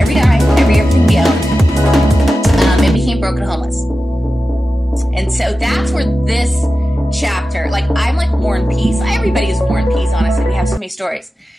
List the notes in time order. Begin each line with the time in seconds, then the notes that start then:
Already playing: A3 B3 E4 F#4 A4 C#5 E5 A5
0.06 C#2, closed hi-hat, ride, cabasa
0.15 snare, high conga
0.23 D#5 E5 B5, kick, closed hi-hat
0.32 C#2, snare, closed hi-hat
0.39 G#3 B3 C#4 E4 B4, closed hi-hat, ride, cabasa
0.47 G#3 B3 C#4 E4, snare
0.52 G#4
0.57 snare, closed hi-hat
0.66 closed hi-hat, high conga
0.74 kick, snare, closed hi-hat, ride, cabasa
0.91 E2, closed hi-hat
1.08 E2, kick, closed hi-hat, open hi-hat, ride, high conga, cabasa
1.17 snare
1.25 snare, closed hi-hat
1.35 cabasa
1.42 C#2, closed hi-hat, ride, cabasa
1.52 snare, high conga
1.59 kick, closed hi-hat
1.69 C#2, snare, closed hi-hat
1.76 G#3 B3 C#4 E4 B4, closed hi-hat, ride, cabasa
1.84 G#3 B3 C#4 E4, snare, cabasa
1.88 G#4
1.94 snare, closed hi-hat
2.03 closed hi-hat, high conga
2.11 kick, closed hi-hat, open hi-hat, ride, cabasa
2.20 snare, cabasa
2.28 snare, closed hi-hat
2.45 G#1, kick, snare, closed hi-hat, ride, high conga, cabasa
2.49 snare, closed hi-hat
2.54 snare, closed hi-hat
2.58 snare, closed hi-hat
2.62 B1, snare, closed hi-hat
2.71 cabasa
2.79 C#2, snare, closed hi-hat, high tom, ride, cabasa
2.88 snare, closed hi-hat, mid tom, high conga
2.94 B1 A3 B3 E4 F#4 C#5 E5 A5, closed hi-hat
2.98 B4
3.13 closed hi-hat
3.22 snare
3.30 closed hi-hat
3.47 closed hi-hat
3.64 closed hi-hat
3.81 open hi-hat
3.90 snare
3.98 closed hi-hat
4.15 closed hi-hat
4.24 snare
4.32 closed hi-hat
4.41 closed hi-hat
4.49 snare, closed hi-hat
4.66 closed hi-hat
4.76 closed hi-hat
4.83 closed hi-hat
4.93 snare
5.01 closed hi-hat
5.18 closed hi-hat
5.27 snare
5.35 closed hi-hat
5.52 closed hi-hat
5.61 snare
5.67 C#2 G#3 B3 C#4 E4 D#5 E5 B5, closed hi-hat
5.71 B4
5.78 closed hi-hat
5.86 closed hi-hat
5.95 snare
6.03 closed hi-hat
6.20 closed hi-hat
6.37 closed hi-hat
6.54 open hi-hat, cabasa
6.63 snare
6.71 closed hi-hat
6.88 closed hi-hat
6.97 snare
7.05 closed hi-hat
7.14 closed hi-hat
7.22 snare, closed hi-hat
7.39 closed hi-hat
7.48 closed hi-hat
7.56 closed hi-hat
7.65 snare
7.73 closed hi-hat
7.90 snare, closed hi-hat
8.07 closed hi-hat
8.24 closed hi-hat, cabasa
8.33 snare
8.39 B1 A3 B3 E4 F#4 C#5 E5 A5, closed hi-hat
8.44 B4
8.50 closed hi-hat
8.58 closed hi-hat
8.67 snare
8.75 closed hi-hat
8.85 high conga
8.92 closed hi-hat
9.09 closed hi-hat
9.26 open hi-hat, high conga, cabasa
9.36 C#5, snare
9.44 closed hi-hat
9.61 C#5, closed hi-hat
9.70 snare, high conga
9.77 closed hi-hat
9.87 B4, closed hi-hat
9.95 snare, closed hi-hat
10.11 closed hi-hat
10.20 closed hi-hat, high conga
10.29 E5, closed hi-hat
10.38 snare
10.46 B4, closed hi-hat
10.62 closed hi-hat, high conga, cabasa
10.72 snare